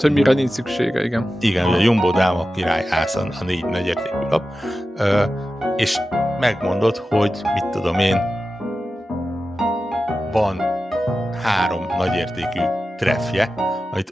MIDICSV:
0, 0, Header, 1, 2, 480
1, 0, Start_track
1, 0, Tempo, 496278
1, 149, Time_signature, 4, 2, 24, 8
1, 13534, End_track
2, 0, Start_track
2, 0, Title_t, "Grand piano"
2, 0, Program_c, 0, 0
2, 150, Note_on_c, 0, 32, 72
2, 155, Note_on_c, 0, 44, 66
2, 568, Note_off_c, 0, 32, 0
2, 570, Note_off_c, 0, 44, 0
2, 625, Note_on_c, 0, 59, 58
2, 635, Note_on_c, 0, 61, 52
2, 638, Note_on_c, 0, 65, 61
2, 969, Note_off_c, 0, 59, 0
2, 974, Note_off_c, 0, 61, 0
2, 975, Note_off_c, 0, 65, 0
2, 1120, Note_on_c, 0, 32, 72
2, 1534, Note_off_c, 0, 32, 0
2, 1589, Note_on_c, 0, 83, 96
2, 1598, Note_on_c, 0, 59, 54
2, 1602, Note_on_c, 0, 61, 51
2, 1605, Note_on_c, 0, 65, 63
2, 1608, Note_on_c, 0, 80, 82
2, 1663, Note_off_c, 0, 83, 0
2, 1679, Note_off_c, 0, 80, 0
2, 1911, Note_on_c, 0, 82, 99
2, 1929, Note_on_c, 0, 78, 78
2, 1936, Note_off_c, 0, 59, 0
2, 1938, Note_off_c, 0, 61, 0
2, 1940, Note_off_c, 0, 65, 0
2, 2067, Note_off_c, 0, 78, 0
2, 2067, Note_on_c, 0, 42, 70
2, 2068, Note_on_c, 0, 80, 102
2, 2073, Note_off_c, 0, 82, 0
2, 2087, Note_on_c, 0, 76, 75
2, 2488, Note_off_c, 0, 42, 0
2, 2527, Note_off_c, 0, 76, 0
2, 2538, Note_on_c, 0, 78, 90
2, 2543, Note_on_c, 0, 58, 56
2, 2553, Note_on_c, 0, 64, 51
2, 2556, Note_on_c, 0, 66, 63
2, 2558, Note_on_c, 0, 73, 70
2, 2565, Note_off_c, 0, 80, 0
2, 2848, Note_off_c, 0, 78, 0
2, 2858, Note_off_c, 0, 73, 0
2, 2870, Note_on_c, 0, 76, 92
2, 2888, Note_on_c, 0, 73, 74
2, 2889, Note_off_c, 0, 58, 0
2, 2894, Note_off_c, 0, 64, 0
2, 2895, Note_off_c, 0, 66, 0
2, 3035, Note_on_c, 0, 37, 66
2, 3452, Note_off_c, 0, 37, 0
2, 3471, Note_off_c, 0, 76, 0
2, 3479, Note_off_c, 0, 73, 0
2, 3500, Note_on_c, 0, 58, 61
2, 3505, Note_on_c, 0, 64, 52
2, 3508, Note_on_c, 0, 75, 82
2, 3510, Note_on_c, 0, 66, 65
2, 3519, Note_on_c, 0, 70, 65
2, 3819, Note_off_c, 0, 70, 0
2, 3836, Note_on_c, 0, 76, 83
2, 3847, Note_off_c, 0, 75, 0
2, 3848, Note_off_c, 0, 58, 0
2, 3851, Note_off_c, 0, 64, 0
2, 3852, Note_on_c, 0, 73, 67
2, 3853, Note_off_c, 0, 66, 0
2, 3967, Note_off_c, 0, 73, 0
2, 3981, Note_on_c, 0, 73, 73
2, 3993, Note_on_c, 0, 70, 59
2, 3997, Note_off_c, 0, 76, 0
2, 3997, Note_on_c, 0, 37, 69
2, 4413, Note_off_c, 0, 37, 0
2, 4472, Note_on_c, 0, 58, 55
2, 4475, Note_on_c, 0, 64, 50
2, 4479, Note_on_c, 0, 66, 63
2, 4814, Note_off_c, 0, 58, 0
2, 4816, Note_off_c, 0, 64, 0
2, 4818, Note_off_c, 0, 66, 0
2, 4910, Note_off_c, 0, 73, 0
2, 4916, Note_off_c, 0, 70, 0
2, 4951, Note_on_c, 0, 49, 74
2, 4952, Note_on_c, 0, 37, 71
2, 5371, Note_off_c, 0, 37, 0
2, 5371, Note_off_c, 0, 49, 0
2, 5429, Note_on_c, 0, 78, 94
2, 5444, Note_on_c, 0, 64, 52
2, 5445, Note_on_c, 0, 73, 78
2, 5446, Note_on_c, 0, 58, 57
2, 5455, Note_on_c, 0, 66, 68
2, 5739, Note_off_c, 0, 78, 0
2, 5743, Note_off_c, 0, 73, 0
2, 5753, Note_on_c, 0, 78, 95
2, 5771, Note_on_c, 0, 75, 69
2, 5781, Note_off_c, 0, 58, 0
2, 5781, Note_off_c, 0, 64, 0
2, 5786, Note_off_c, 0, 66, 0
2, 5802, Note_off_c, 0, 78, 0
2, 5819, Note_off_c, 0, 75, 0
2, 5913, Note_on_c, 0, 37, 74
2, 5916, Note_on_c, 0, 53, 73
2, 5924, Note_on_c, 0, 77, 100
2, 5945, Note_on_c, 0, 73, 72
2, 6332, Note_off_c, 0, 37, 0
2, 6333, Note_off_c, 0, 53, 0
2, 6366, Note_off_c, 0, 77, 0
2, 6378, Note_off_c, 0, 73, 0
2, 6389, Note_on_c, 0, 75, 89
2, 6401, Note_on_c, 0, 59, 57
2, 6403, Note_on_c, 0, 61, 50
2, 6406, Note_on_c, 0, 65, 62
2, 6411, Note_on_c, 0, 71, 71
2, 6739, Note_off_c, 0, 59, 0
2, 6740, Note_off_c, 0, 61, 0
2, 6742, Note_off_c, 0, 65, 0
2, 6850, Note_off_c, 0, 71, 0
2, 6881, Note_on_c, 0, 77, 95
2, 6882, Note_on_c, 0, 44, 70
2, 6885, Note_on_c, 0, 32, 74
2, 6887, Note_off_c, 0, 75, 0
2, 6905, Note_on_c, 0, 73, 72
2, 6953, Note_off_c, 0, 77, 0
2, 6975, Note_off_c, 0, 73, 0
2, 7205, Note_on_c, 0, 80, 119
2, 7232, Note_on_c, 0, 77, 83
2, 7297, Note_off_c, 0, 44, 0
2, 7298, Note_off_c, 0, 32, 0
2, 7362, Note_on_c, 0, 59, 56
2, 7362, Note_on_c, 0, 61, 56
2, 7366, Note_on_c, 0, 65, 62
2, 7664, Note_off_c, 0, 77, 0
2, 7683, Note_on_c, 0, 78, 95
2, 7697, Note_off_c, 0, 80, 0
2, 7699, Note_off_c, 0, 59, 0
2, 7700, Note_off_c, 0, 61, 0
2, 7701, Note_off_c, 0, 65, 0
2, 7706, Note_on_c, 0, 75, 77
2, 7832, Note_on_c, 0, 34, 66
2, 7838, Note_off_c, 0, 75, 0
2, 7841, Note_off_c, 0, 78, 0
2, 7851, Note_on_c, 0, 77, 101
2, 7872, Note_on_c, 0, 74, 77
2, 8251, Note_off_c, 0, 34, 0
2, 8317, Note_on_c, 0, 56, 54
2, 8319, Note_on_c, 0, 58, 51
2, 8323, Note_on_c, 0, 62, 60
2, 8325, Note_on_c, 0, 59, 51
2, 8657, Note_off_c, 0, 56, 0
2, 8658, Note_off_c, 0, 58, 0
2, 8660, Note_off_c, 0, 62, 0
2, 8661, Note_off_c, 0, 59, 0
2, 8794, Note_on_c, 0, 41, 68
2, 8796, Note_on_c, 0, 29, 70
2, 9212, Note_off_c, 0, 29, 0
2, 9212, Note_off_c, 0, 41, 0
2, 9254, Note_off_c, 0, 74, 0
2, 9275, Note_on_c, 0, 58, 50
2, 9275, Note_on_c, 0, 82, 103
2, 9276, Note_on_c, 0, 56, 54
2, 9277, Note_on_c, 0, 59, 52
2, 9279, Note_off_c, 0, 77, 0
2, 9283, Note_on_c, 0, 62, 64
2, 9294, Note_on_c, 0, 77, 77
2, 9577, Note_off_c, 0, 82, 0
2, 9587, Note_off_c, 0, 77, 0
2, 9590, Note_on_c, 0, 80, 97
2, 9608, Note_on_c, 0, 77, 75
2, 9616, Note_off_c, 0, 56, 0
2, 9616, Note_off_c, 0, 58, 0
2, 9616, Note_off_c, 0, 59, 0
2, 9619, Note_off_c, 0, 62, 0
2, 9748, Note_off_c, 0, 77, 0
2, 9748, Note_on_c, 0, 78, 92
2, 9754, Note_off_c, 0, 80, 0
2, 9754, Note_on_c, 0, 39, 67
2, 9773, Note_on_c, 0, 75, 76
2, 10172, Note_off_c, 0, 39, 0
2, 10197, Note_off_c, 0, 78, 0
2, 10210, Note_off_c, 0, 75, 0
2, 10221, Note_on_c, 0, 54, 56
2, 10224, Note_on_c, 0, 61, 51
2, 10234, Note_on_c, 0, 63, 59
2, 10247, Note_on_c, 0, 77, 97
2, 10262, Note_on_c, 0, 73, 77
2, 10544, Note_off_c, 0, 77, 0
2, 10551, Note_off_c, 0, 73, 0
2, 10558, Note_on_c, 0, 75, 111
2, 10568, Note_off_c, 0, 54, 0
2, 10570, Note_off_c, 0, 61, 0
2, 10574, Note_off_c, 0, 63, 0
2, 10585, Note_on_c, 0, 71, 80
2, 10708, Note_on_c, 0, 46, 71
2, 10710, Note_on_c, 0, 34, 70
2, 11128, Note_off_c, 0, 46, 0
2, 11129, Note_off_c, 0, 34, 0
2, 11167, Note_off_c, 0, 71, 0
2, 11186, Note_on_c, 0, 82, 103
2, 11192, Note_on_c, 0, 54, 61
2, 11199, Note_on_c, 0, 61, 52
2, 11204, Note_on_c, 0, 63, 66
2, 11209, Note_on_c, 0, 78, 80
2, 11211, Note_off_c, 0, 75, 0
2, 11504, Note_off_c, 0, 78, 0
2, 11508, Note_on_c, 0, 80, 98
2, 11524, Note_off_c, 0, 82, 0
2, 11527, Note_on_c, 0, 77, 80
2, 11533, Note_off_c, 0, 54, 0
2, 11537, Note_off_c, 0, 61, 0
2, 11539, Note_off_c, 0, 63, 0
2, 11557, Note_off_c, 0, 80, 0
2, 11575, Note_off_c, 0, 77, 0
2, 11675, Note_on_c, 0, 78, 103
2, 11679, Note_on_c, 0, 34, 72
2, 11691, Note_on_c, 0, 75, 75
2, 11976, Note_off_c, 0, 78, 0
2, 11985, Note_off_c, 0, 75, 0
2, 12018, Note_on_c, 0, 78, 94
2, 12031, Note_on_c, 0, 75, 71
2, 12066, Note_off_c, 0, 78, 0
2, 12080, Note_off_c, 0, 75, 0
2, 12093, Note_off_c, 0, 34, 0
2, 12158, Note_on_c, 0, 54, 58
2, 12161, Note_on_c, 0, 61, 52
2, 12166, Note_on_c, 0, 77, 96
2, 12167, Note_on_c, 0, 63, 66
2, 12189, Note_on_c, 0, 73, 74
2, 12496, Note_off_c, 0, 54, 0
2, 12498, Note_off_c, 0, 61, 0
2, 12501, Note_off_c, 0, 63, 0
2, 12618, Note_off_c, 0, 73, 0
2, 12635, Note_on_c, 0, 34, 72
2, 12638, Note_on_c, 0, 46, 72
2, 12647, Note_on_c, 0, 75, 94
2, 12653, Note_off_c, 0, 77, 0
2, 12666, Note_on_c, 0, 70, 72
2, 13051, Note_off_c, 0, 34, 0
2, 13053, Note_off_c, 0, 46, 0
2, 13086, Note_off_c, 0, 75, 0
2, 13096, Note_off_c, 0, 70, 0
2, 13122, Note_on_c, 0, 54, 62
2, 13124, Note_on_c, 0, 61, 53
2, 13126, Note_on_c, 0, 63, 66
2, 13139, Note_on_c, 0, 82, 101
2, 13150, Note_on_c, 0, 78, 76
2, 13458, Note_off_c, 0, 54, 0
2, 13459, Note_off_c, 0, 61, 0
2, 13460, Note_off_c, 0, 63, 0
2, 13534, Note_off_c, 0, 78, 0
2, 13534, Note_off_c, 0, 82, 0
2, 13534, End_track
0, 0, End_of_file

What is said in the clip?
hogy mire nincs szüksége, igen. Igen, ugye a Jumbo Dáma király állsz a, a négy nagy értékű lap, ö, és megmondod, hogy mit tudom én, van három nagyértékű treffje, amit